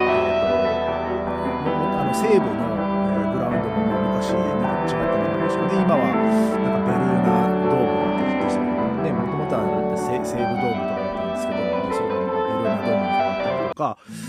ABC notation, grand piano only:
X:1
M:3/4
L:1/8
Q:1/4=159
K:Em
V:1 name="Grand piano" clef=bass
E,, G, B, B,, E,, G, | E,, B,, [G,EB] G, [G,EB] B,, | G,, E, [G,EB] G, [G,EB] E, | C,, G,, [G,Ec] G, [G,Ec] G,, |
E,, E, [G,Ec] G, [G,Ec] E, | [K:G] C,, G,, [G,EA] G, [G,EA] G,, | D,, A,, [F,FA] F, [F,FA] A,, | E,, B,, [G,EG] G, C,, [EG] |
D,, A,, [A,DF] A, [A,DF] A,, | G,, B, G B G B, | F,, C A c A C | G,, B, G B C,, [EG] |]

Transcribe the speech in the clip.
えっ、ー、とももあの西部の、えー、グラウンドも、まあ、昔なんか違った名前でしたよね。今はなんかベルーナドームだったでしたけどねもともとは西部ドームとかだったんですけどでそれがなんかベルーナドームに変わったりとか